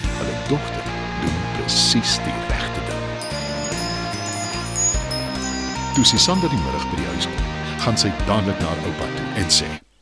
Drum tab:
CC |x-----|------|------|------|
RD |-xxxxx|xxxxxx|xxxxxx|xxxxxx|
SD |---o--|---o--|---o--|---o--|
BD |o-----|o-----|o-----|o-o---|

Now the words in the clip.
hulle dogter doen presies die regte ding. Toe Sisanda die middag by die huis kom, gaan sy dadelik na haar oupa toe en sê: